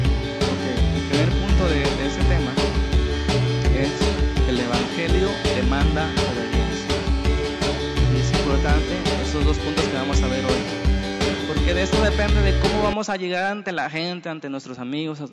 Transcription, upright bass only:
X:1
M:4/4
L:1/8
Q:1/4=167
K:D
V:1 name="Upright bass" clef=bass
A,,2 F,,2 E,,2 B,,, z | C,,2 A,,,2 B,,, z C,, z | D,,2 B,,,2 C,, z D,, z | A,,2 ^G,,2 A,,2 =G,,2 |
E,,2 F,, z G,,2 E,, z | D,,2 C,,2 B,,,2 A,,,2 | G,,,2 D,,2 E,,2 F,,2 | G,,2 A,,2 G,,2 E,,2 |
D,,2 C,,2 B,,,2 A,,,2 |]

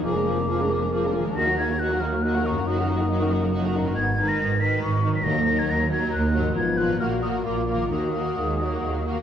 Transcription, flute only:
X:1
M:3/4
L:1/16
Q:1/4=138
K:Ebm
V:1 name="Flute"
=d'8- d'2 z2 | b'2 a'2 g'2 f'2 g'2 d'2 | e'8- e'2 z2 | a'3 b'3 c''2 d'3 c'' |
b'3 a' b'2 a'2 g'4 | a'2 g'2 f'2 e'2 =d'3 d' | e'8- e'2 z2 |]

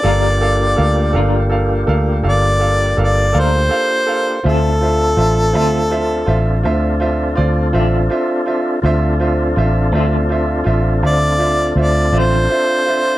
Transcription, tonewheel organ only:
X:1
M:12/8
L:1/8
Q:3/8=55
K:Dm
V:1 name="Tonewheel organ"
[B,DFG]12 | [CDFA]12 | [CDFA]12 |]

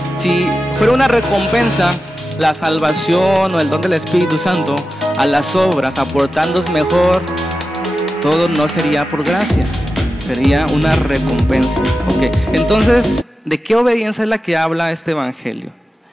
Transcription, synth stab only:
X:1
M:4/4
L:1/16
Q:"Swing 16ths" 1/4=127
K:G#m
V:1 name="Synth stab"
[C,DEGc]6 [C,DEGB] z3 [C,DEGB] z2 [C,DEGc]3 | z6 [B,DGB] z3 [B,DGB] z2 [B,DGc]3- | [B,DGc]6 [B,DGB] z3 [B,DGB] z2 [B,DGc]3 | z6 [B,EGB] z3 [B,EGB] z2 [B,EGc]3- |
[B,EGc]6 [B,EGB] z3 [B,EGB] z4 z | z16 | z16 |]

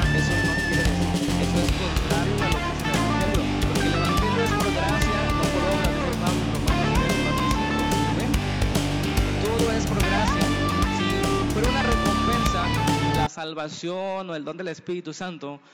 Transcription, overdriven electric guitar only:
X:1
M:4/4
L:1/8
Q:"Swing" 1/4=144
K:G
V:1 name="Overdriven electric guitar" clef=bass
D,, G,, D,, D,, =F,, z F,,2 | [D,,A,,D,]3 [D,,A,,D,]4- [D,,A,,D,] | [G,,D,G,]3 [G,,D,G,]4- [G,,D,G,] | [D,,A,,D,]3 [D,,A,,D,]4- [D,,A,,D,] |
[D,,A,,D,]3 [D,,A,,D,]4- [D,,A,,D,] | [G,,D,G,]3 [G,,D,G,]4- [G,,D,G,] | [G,,D,G,]3 [G,,D,G,]4- [G,,D,G,] | [D,,A,,D,]3 [D,,A,,D,]4- [D,,A,,D,] |]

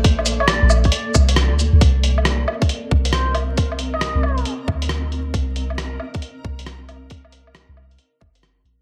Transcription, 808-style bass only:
X:1
M:4/4
L:1/16
Q:"Swing 16ths" 1/4=136
K:Cdor
V:1 name="808-style bass" clef=bass
B,,,4- B,,, B,,,3 z2 C,,3 D,,2 D,, | z8 z2 C,,6- | C,,4- C,, C,,3 z2 D,,6 | C,,6 z4 C,,6- |
C,,4- C,, C,,3 z2 G,,,4 B,,,2 |]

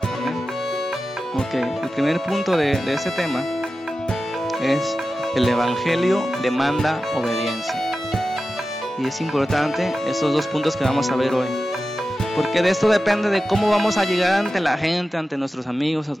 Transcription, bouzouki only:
X:1
M:3/4
L:1/8
Q:"Swing" 1/4=133
K:A
V:1 name="Bouzouki"
[B,,D,B,F]2 [B,,D,B,F] [D,B,F] [B,,D,B,F] [D,B,F] | [A,,E,CE]2 [A,,E,CE] [E,CE] [A,,E,CE] [E,CE] | [G,,E,B,E]2 [G,,E,B,E]2 [G,,E,B,E] [E,B,E] | [A,,E,CE]2 [A,,E,CE]2 [A,,E,CE] [E,CE] |
[B,,D,B,F]2 [B,,D,B,F]2 [B,,D,B,F]2 | [A,,E,CE]2 [A,,E,CE] [E,CE] [A,,E,CE]2 | [A,,D,A,F]2 [A,,D,A,F] [D,A,F] [A,,D,A,F]2 | [A,,E,CE]2 [A,,E,CE]2 [A,,E,CE] [E,CE] |
[B,,D,B,F]2 [B,,D,B,F] [D,B,F] [B,,D,B,F] [D,B,F] | [A,,E,CE]2 [A,,E,CE]2 [A,,E,CE] [E,CE] | [G,,E,B,E]2 [G,,E,B,E]2 [G,,E,B,E]2 |]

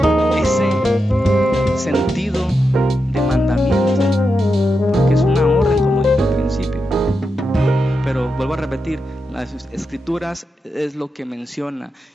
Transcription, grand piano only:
X:1
M:3/4
L:1/8
Q:"Swing" 1/4=147
K:Cphr
V:1 name="Grand piano"
[F,B,EA]3 z3 | [A,CGc]3 [G,CFB] z2 | z [G,CFB] z [G,CFG] z2 | [G,CFB]4- [G,CFB] z |
[F,B,EA]4- [F,B,EA] z | [B,EAd]3 [F,B,EA] z2 | [C,CEGB]6- | [C,CEGB]6 |]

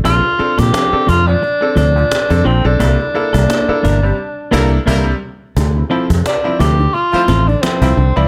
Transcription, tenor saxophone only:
X:1
M:4/4
L:1/16
Q:"Swing 16ths" 1/4=87
K:Dm
V:1 name="Tenor saxophone"
F3 G3 F D3 D4 C D- | D12 z4 | z4 D2 G2 F3 D C3 D |]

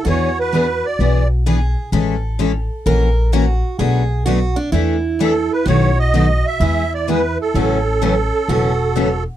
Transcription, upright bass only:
X:1
M:4/4
L:1/8
Q:"Swing" 1/4=128
K:A
V:1 name="Upright bass" clef=bass
E,,4 B,,,4 | A,,,4 ^A,,,4 | B,,,4 E,,4 | B,,,4 E,,4 |
A,,,4 E,,,4 |]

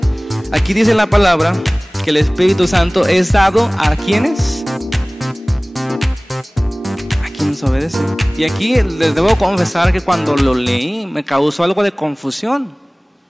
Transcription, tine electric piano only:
X:1
M:4/4
L:1/16
Q:1/4=110
K:Aphr
V:1 name="Tine electric piano"
[CEGA]8- [CEGA]3 [CEGA] z4 | [B,DFG]8- [B,DFG]2 z3 [B,DFB] [B,DFA]2 | [B,DEG]8- [B,DEG]3 [B,DEG] z4 | [B,DFG]8- [B,DFG]2 [B,DFB]6 |
[CEGA]8- [CEGA]3 [CEGA] z4 |]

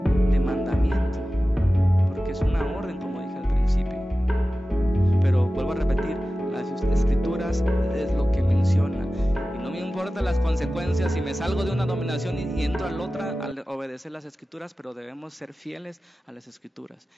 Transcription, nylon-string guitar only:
X:1
M:4/4
L:1/16
Q:"Swing 16ths" 1/4=71
K:F#m
V:1 name="Nylon-string guitar"
F,2 [CEA]2 E4 C2 A2 [CEA]2 C2 | F,2 E2 A2 C2 C2 E2 [CEA]2 C2 | F,2 D E A2 C2 C2 D E [CEA]2 C2 | B,,2 D2 F2 A,2 A,2 D2 [A,DF]2 A,2 |]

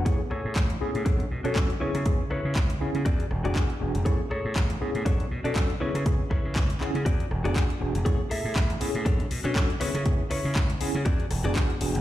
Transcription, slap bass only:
X:1
M:4/4
L:1/16
Q:"Swing 16ths" 1/4=120
K:A
V:1 name="Slap bass" clef=bass
A,,, z A,, A,, A,,, z A,, A,, B,,, z B,, B,, B,,, z C, C, | C,, z C, C, C,, z C, C, E,, z E,,, E,,, E,, z E,,, E,,, | A,,, z A,, A,, A,,, z A,, A,, B,,, z B,, B,, B,,, z C, C, | C,, z C, C, C,, z C, C, E,, z E,,, E,,, z2 E,,, E,,, |
A,,, z A,, A,, A,,, z A,, A,, B,,, z B,, B,, B,,, z C, C, | C,, z C, C, C,, z C, C, E,, z E,,, E,,, z2 E,,, E,,, |]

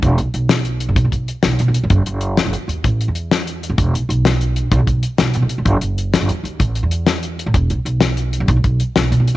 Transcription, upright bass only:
X:1
M:12/8
L:1/16
Q:3/8=128
K:E
V:1 name="Upright bass" clef=bass
E,,,2 B,,, z B,,,6- B,,, G,,, B,,, G,,, B,,,2 z2 B,,,2 B,, B,,, z G,,, | F,,,2 z4 z F,,, D,, z D,,2 A,,,3 E,,8 =F,,, | E,,,2 B,,, z B,,,6- B,,, ^A,,, B,,, G,,, B,,,2 z2 B,,,2 B,, B,,, z G,,, | F,,,2 F,,,4- F,,, F,,, D,, z D,,2 A,,,3 E,,8 A,, |
E,,,2 B,,, z B,,,6- B,,, G,,, B,,, G,,, B,,,2 z2 B,,,2 B,, B,,, z2 |]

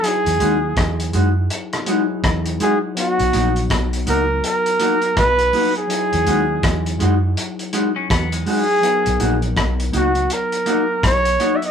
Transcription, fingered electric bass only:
X:1
M:4/4
L:1/16
Q:"Swing 16ths" 1/4=82
K:B
V:1 name="Fingered electric bass" clef=bass
z E,, D,,2 E,,2 F,,2 z4 E,,2 z2 | z B,,, A,,,2 B,,,2 C,,2 z4 B,,,2 z2 | z E,, D,,2 E,,2 F,,2 z4 E,,2 z2 | z B,,, A,,,2 B,,,2 C,,2 z4 B,,,2 z2 |]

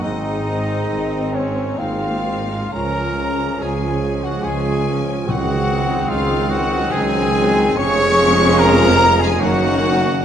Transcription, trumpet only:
X:1
M:3/4
L:1/16
Q:1/4=71
K:Db
V:1 name="Trumpet"
E6 D2 F4 | B4 A3 G A3 z | G4 F2 G2 A4 | d4 B3 A G4 |]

